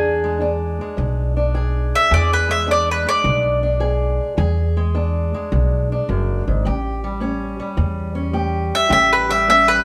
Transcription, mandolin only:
0, 0, Header, 1, 2, 480
1, 0, Start_track
1, 0, Tempo, 567108
1, 1783, Time_signature, 4, 2, 24, 8
1, 8329, End_track
2, 0, Start_track
2, 0, Title_t, "Mandolin"
2, 0, Program_c, 0, 25
2, 0, Note_on_c, 0, 68, 80
2, 1132, Note_off_c, 0, 68, 0
2, 1654, Note_on_c, 0, 76, 87
2, 1794, Note_off_c, 0, 76, 0
2, 1808, Note_on_c, 0, 74, 81
2, 1951, Note_off_c, 0, 74, 0
2, 1975, Note_on_c, 0, 71, 79
2, 2115, Note_off_c, 0, 71, 0
2, 2123, Note_on_c, 0, 76, 78
2, 2269, Note_off_c, 0, 76, 0
2, 2295, Note_on_c, 0, 74, 83
2, 2435, Note_off_c, 0, 74, 0
2, 2466, Note_on_c, 0, 71, 76
2, 2600, Note_off_c, 0, 71, 0
2, 2612, Note_on_c, 0, 74, 90
2, 4006, Note_off_c, 0, 74, 0
2, 7405, Note_on_c, 0, 76, 96
2, 7544, Note_off_c, 0, 76, 0
2, 7554, Note_on_c, 0, 76, 81
2, 7702, Note_off_c, 0, 76, 0
2, 7724, Note_on_c, 0, 71, 73
2, 7867, Note_off_c, 0, 71, 0
2, 7876, Note_on_c, 0, 76, 78
2, 8023, Note_off_c, 0, 76, 0
2, 8038, Note_on_c, 0, 76, 86
2, 8183, Note_off_c, 0, 76, 0
2, 8195, Note_on_c, 0, 71, 87
2, 8329, Note_off_c, 0, 71, 0
2, 8329, End_track
0, 0, End_of_file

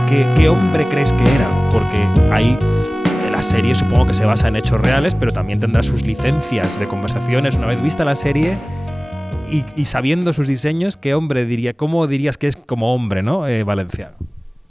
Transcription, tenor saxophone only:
0, 0, Header, 1, 2, 480
1, 0, Start_track
1, 0, Tempo, 895522
1, 1158, Time_signature, 4, 2, 24, 8
1, 7500, End_track
2, 0, Start_track
2, 0, Title_t, "Tenor saxophone"
2, 0, Program_c, 0, 66
2, 0, Note_on_c, 0, 66, 114
2, 897, Note_off_c, 0, 66, 0
2, 923, Note_on_c, 0, 66, 103
2, 1144, Note_off_c, 0, 66, 0
2, 1160, Note_on_c, 0, 63, 101
2, 1382, Note_off_c, 0, 63, 0
2, 1398, Note_on_c, 0, 66, 106
2, 2816, Note_off_c, 0, 66, 0
2, 3317, Note_on_c, 0, 65, 108
2, 3776, Note_off_c, 0, 65, 0
2, 3801, Note_on_c, 0, 65, 103
2, 4042, Note_on_c, 0, 66, 113
2, 4050, Note_off_c, 0, 65, 0
2, 4520, Note_off_c, 0, 66, 0
2, 4759, Note_on_c, 0, 63, 127
2, 5243, Note_on_c, 0, 61, 107
2, 5251, Note_off_c, 0, 63, 0
2, 5486, Note_on_c, 0, 63, 105
2, 5494, Note_off_c, 0, 61, 0
2, 6202, Note_off_c, 0, 63, 0
2, 7500, End_track
0, 0, End_of_file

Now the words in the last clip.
qué, qué hombre crees que era? Porque hay la serie supongo que se basa en hechos reales, pero también tendrá sus licencias de conversaciones. Una vez vista la serie y, y sabiendo sus diseños, ¿qué hombre diría? ¿Cómo dirías que es como hombre, no? Eh, Valenciano.